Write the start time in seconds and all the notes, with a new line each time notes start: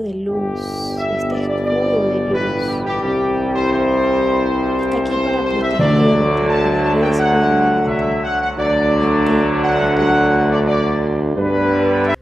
0.28 G1 B2 G3 B3 D4 G4
0.97 E5
1.31 D5
1.48 D5
1.65 D5
2.34 B4
2.68 G4
2.85 G4
3.03 C2 G2 C4 E4 G4
3.54 C5
3.71 C5
5.10 C5
5.45 C5
5.62 E5
5.79 D2 D3 F#3 A3 D4 D5
6.48 A5
6.83 A5
7.01 G5
7.18 F#5
7.87 E5
8.23 F#5
8.41 F#5
8.56 D2 D3 F#3 A3 D4 D5
9.63 F#5
9.98 F#5
10.50 D5
10.67 D5
11.36 G2 D3 G3 B3 D4 B4
12.07 E5